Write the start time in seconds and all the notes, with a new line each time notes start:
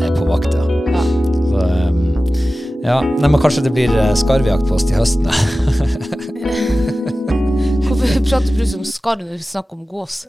Already playing: E2 B3 D4 F#4 B4
0.02 B4 E5
0.26 C#2
0.44 D2 G#4 C#5
0.69 F#4 B4
0.86 C#2 B3 C#4 E4 G4
0.95 G#4
2.16 B1
3.01 C#2 B3 C#4 E4 G#4
3.26 C#2
3.87 F#1 A3 B3 E4 G#4
5.59 B1
6.44 A1 A3 B3 E4 B4
6.69 A1
7.29 B1 G#3 C#4 D4 F#4